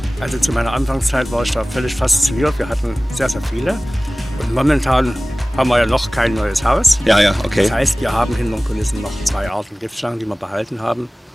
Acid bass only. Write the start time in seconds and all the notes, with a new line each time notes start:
0.03 G#2
0.17 G#2
0.41 C#3
0.52 C#3
0.77 B2
1.01 B2
1.15 B3
1.39 C#3
1.63 G#2
1.74 G#3
1.99 G#2
2.12 G#2
2.37 C#3
2.47 C#3
2.72 B2
2.96 B2
3.10 B3
3.34 C#3
3.58 G#2
3.69 G#3
3.94 G#2
4.07 G#2
4.32 C#3
4.42 C#3
4.67 B2
4.91 B2
5.05 B3
5.29 C#3
5.54 G#2
5.64 G#3
5.89 G#2
6.03 G#2
6.27 C#3
6.38 C#3
6.62 B2
6.86 B2
7.00 B3
7.11 G#3
7.24 G#3
7.35 F#2
7.49 G#2
7.59 G#3
7.84 G#2
7.97 G#2
8.22 C#3
8.33 C#3
8.57 B2
8.81 B2
8.95 B3
9.19 C#3
9.44 G#2